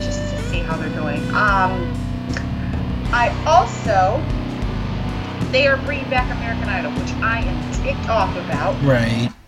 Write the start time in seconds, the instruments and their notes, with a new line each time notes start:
Already playing: picked electric bass G1, distorted electric guitar B1 F#2 B2, lead electric guitar D5
0.38 lead electric guitar B4, open hi-hat
0.54 kick
0.70 picked electric bass A1, snare, open hi-hat
1.16 open hi-hat
1.48 picked electric bass F#1, kick, open hi-hat
1.95 open hi-hat
2.28 picked electric bass D1, snare
2.50 high tom
2.72 distorted electric guitar B1 F#2 B2, mid tom
2.90 floor tom
3.04 picked electric bass B0, overdriven electric guitar B1 F#2 B2 F#3 D4, distorted electric guitar B1 F#2 B2, kick, crash
3.53 crash
3.85 picked electric bass F#1, snare, crash
4.29 distorted electric guitar B1 F#2 B2, kick, crash
4.48 snare
4.61 picked electric bass G1, overdriven electric guitar B1 F#2 B2 F#3 D4, kick, crash
5.06 distorted electric guitar B1 F#2 B2, crash
5.38 picked electric bass E1, distorted electric guitar B1 F#2 B2, crash
5.42 snare
5.87 crash
6.16 picked electric bass B0, distorted electric guitar B1 F#2 B2, overdriven electric guitar B1 F#2 B2 F#3 D4, kick, crash
6.64 crash
6.96 picked electric bass D1, snare, crash
7.41 distorted electric guitar B1 F#2 B2, kick, crash
7.60 snare
7.73 picked electric bass E1, overdriven electric guitar B1 F#2 B2 F#3 D4, kick, crash
8.18 distorted electric guitar F#2 B2, crash
8.22 distorted electric guitar B1
8.49 picked electric bass F#1, distorted electric guitar B1 F#2 B2, snare, crash
8.98 crash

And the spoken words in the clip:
just to see how they're doing. Um, I also they are bringing back American Idol, which I am ticked off about. Right.